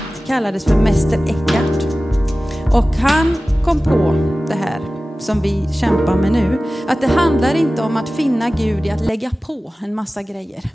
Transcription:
Already playing: D#3 A#3 D4 F4 A#4
0.15 shaker
0.29 shaker
0.66 D#2 D#3 A#3 D4 F4, kick, closed hi-hat, shaker
0.71 G4
0.92 shaker
1.09 shaker
1.46 D#3 A#3 D4 F4, snare, closed hi-hat, shaker
1.52 G4
1.73 shaker
1.90 shaker
2.11 kick, shaker
2.28 closed hi-hat, shaker
2.53 shaker
2.67 D2, kick
2.71 shaker
3.08 C2, snare, closed hi-hat, shaker
3.34 shaker
3.48 C2, kick, shaker
3.71 D2, shaker
3.86 D#2 D#3 A#3 D4 F4
3.91 G4
5.33 D2
5.86 A#3 D4 D#4
5.91 F4 A4
5.98 A#4
6.13 D2
7.06 D#2 D#3 A#3 D4 F4
7.12 G4
8.53 D#2

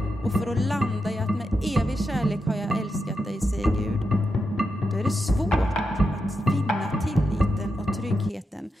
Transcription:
0.24 taiko low-mid, taiko high
0.34 taiko low-mid, taiko high, high woodblock
0.57 taiko low-mid, taiko high
0.73 taiko high
0.81 taiko low-mid, taiko high, high woodblock
1.05 taiko low-mid, taiko high
1.20 taiko low-mid
1.29 taiko high, high woodblock
1.52 taiko, taiko high
1.66 taiko high
1.76 taiko, taiko mid, taiko high, high woodblock
2.00 taiko high
2.14 taiko mid, taiko high
2.23 taiko mid, taiko high, high woodblock
2.47 taiko mid, taiko high
2.63 taiko high
2.70 taiko mid, taiko high, high woodblock
2.94 taiko mid, taiko high
3.09 taiko mid
3.17 taiko high, high woodblock
3.42 taiko, taiko high
3.57 taiko high
3.64 taiko, taiko low-mid, taiko high, high woodblock
3.78 taiko low-mid
3.87 taiko low-mid, taiko high
4.01 taiko low-mid, taiko high
4.11 taiko low-mid, taiko high, high woodblock
4.35 taiko low-mid, taiko high
4.51 taiko high
4.58 taiko low-mid, taiko high, high woodblock
4.82 taiko low-mid, taiko high
5.05 taiko low-mid, taiko high, high woodblock
5.28 taiko, taiko low-mid, taiko high
5.45 taiko high
5.52 taiko rim, taiko, taiko high, high woodblock
5.54 taiko rim
5.76 taiko rim, taiko high
5.92 taiko high
5.99 taiko, taiko low-mid, taiko mid, taiko high, high woodblock
6.24 taiko high
6.39 taiko high
6.46 taiko low-mid, taiko mid, taiko high, high woodblock
6.69 taiko rim, taiko high
6.85 taiko high
6.92 taiko low-mid, taiko mid, taiko high, high woodblock
7.16 taiko, taiko low-mid, taiko mid, taiko high
7.32 taiko high
7.40 taiko, taiko low-mid, taiko high, high woodblock
7.65 taiko high
7.78 taiko low-mid, taiko high
7.88 taiko low-mid, taiko high, high woodblock
8.10 taiko low-mid, taiko high
8.26 taiko high

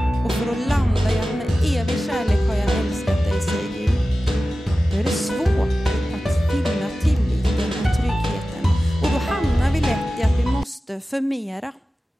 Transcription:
Already playing: B1 B2 F#3 A5
0.13 closed hi-hat
0.29 B2 D#3 F#3 A3 B3 F#4, snare, closed hi-hat
0.53 B2 F#3 B3 F#4, muted upright bass stroke, closed hi-hat
0.69 F#1 F#2 B2 G#3, kick, snare
0.95 snare
1.08 B2 D#3 F#3 A3 B3 F#4, snare
1.22 snare
1.32 B2 F#3 B3 F#4, muted upright bass stroke
1.48 E2, kick, crash
1.72 ride
1.88 D3 G#3 B3 E4, snare, ride
2.12 B3 E4 B4, muted upright bass stroke, ride
2.28 B1 B2 G4, kick, ride
2.51 ride
2.67 D3 G#3 B3 E4 B4, kick, snare, ride
2.91 B3 E4, muted upright bass stroke, ride
3.07 E2 D5, kick, ride
3.31 B4, snare, ride
3.47 D3 G#3 B3 E4 B4, snare, ride
3.71 B3 E4, muted upright bass stroke, ride
3.87 B1 B2, kick, ride
4.11 ride
4.26 D3 G#3 B3 E4, kick, snare, ride
4.50 B3 E4, muted upright bass stroke, ride
4.67 E2, kick, ride
4.91 snare, ride
5.06 D3 G#3 B3 E4, snare, ride
5.29 B3 E4 B4, muted upright bass stroke, ride
5.45 B1 B2 G4, kick, ride
5.70 ride
5.85 D3 G#3 B3 E4 B4, kick, snare, ride
6.09 B3 E4, muted upright bass stroke, ride
6.25 E2 D5, kick, ride
6.49 B4, snare, ride
6.65 D3 G#3 B3 E4 B4 D5, snare, ride
6.89 B3 E4, muted upright bass stroke, ride
7.05 B1 B2, kick, ride
7.28 ride
7.44 D3 G#3 B3 E4, kick, snare
7.58 snare
7.68 B3 E4, muted upright bass stroke, snare
7.84 A1 A2 F#5, kick, ride
8.08 A5, ride
8.24 E3 G3 C#4 E4, snare, ride
8.48 muted upright bass stroke, ride
8.64 E2 B5, kick, ride
8.88 ride
9.03 E3 G3 C#4 E4 A5, kick, snare, ride
9.27 C#4 E4 G#4 E5, muted upright bass stroke, ride
9.44 E1 E2, kick, ride
9.67 ride
9.83 D3 G#3 B3 E4 G#5, snare, ride
10.07 B3 E4, muted upright bass stroke, ride
10.23 B1 B2, kick, ride
10.46 B5, ride

